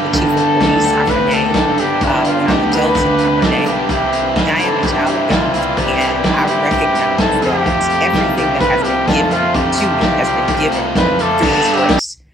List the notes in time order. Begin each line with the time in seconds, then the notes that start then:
Already playing: G2 G3 B3 D4 G4
0.12 G1 G2 D3 G3 B3 D4 G4 A4, kick, closed hi-hat
0.37 closed hi-hat
0.61 D2 G3 B3 D4 G4, kick, snare, closed hi-hat
0.84 G3 B3 D4 G4, closed hi-hat
1.07 D2 G2 D3 G3 B3 D4 G4 B4, kick, closed hi-hat
1.31 A4, closed hi-hat
1.54 G1 G3 B3 D4 G4, kick, snare, closed hi-hat
1.78 G3 B3 D4 G4, closed hi-hat
2.01 G1 G2 D3 G3 B3 D4 E4 G4, kick, closed hi-hat
2.25 F4, closed hi-hat
2.48 D2 G3 B3 D4 G4, kick, snare, closed hi-hat
2.72 G3 B3 D4 G4 B4, closed hi-hat
2.95 D2 G2 D3 G3 B3 D4 G4, kick, closed hi-hat
3.19 closed hi-hat
3.42 B1 G3 B3 D4 G4 A4, kick, snare, closed hi-hat
3.66 G3 B3 D4 G4, closed hi-hat
3.89 C2 C3 E3 G3 C4 E4 G4, kick, closed hi-hat
4.13 closed hi-hat
4.36 G2 E3 G3 C4 E4, kick, snare, closed hi-hat
4.60 G3 C4 E4 A4, closed hi-hat
4.82 G2 C3 E3 G3 C4 E4 G4, kick, closed hi-hat
5.06 G4, closed hi-hat
5.29 C2 E3 G3 C4 E4 F4, kick, snare, closed hi-hat
5.53 G3 C4 E4 F4, closed hi-hat
5.76 C2 C3 E3 G3 C4 E4 G4, kick, closed hi-hat
6.01 closed hi-hat
6.24 G2 E3 G3 C4 E4, kick, snare, closed hi-hat
6.47 G3 C4 E4 G4, closed hi-hat
6.71 G2 C3 E3 G3 C4 E4, kick, closed hi-hat
6.95 closed hi-hat
7.18 C2 E3 G3 C4 E4 A4, kick, snare, closed hi-hat
7.42 F2 C3 F3 A3 C4 F4 G4, closed hi-hat
7.65 F2 C3 F3 A3 C4 F4, kick, closed hi-hat
7.90 closed hi-hat
8.13 C2 F3 A3 C4 F4, kick, snare, closed hi-hat
8.37 F3 A3 C4 F4 G4, closed hi-hat
8.60 C2 F2 C3 F3 A3 C4 F4 B4, kick, closed hi-hat
8.84 G4, closed hi-hat
9.07 F2 F3 A3 C4 F4 A4, kick, snare, closed hi-hat
9.31 F3 A3 C4 F4, closed hi-hat
9.54 F2 C3 F3 A3 C4 F4 G4, kick, closed hi-hat
9.78 closed hi-hat
10.01 C2 F3 A3 C4 F4, kick, snare, closed hi-hat
10.24 F3 A3 C4 F4, closed hi-hat
10.48 C2 F2 C3 F3 A3 C4 F4, kick, closed hi-hat
10.72 closed hi-hat
10.95 F2 F3 A3 C4 F4 B4 G6, kick, snare, closed hi-hat
11.18 F3 A3 C4 F4 A4 D6, closed hi-hat
11.42 G2 D3 G3 B3 D4 G4, kick, crash
11.54 closed hi-hat
11.65 closed hi-hat
11.74 G4 E6, closed hi-hat
11.89 B2 G3 B3 D4 G4, kick, snare, closed hi-hat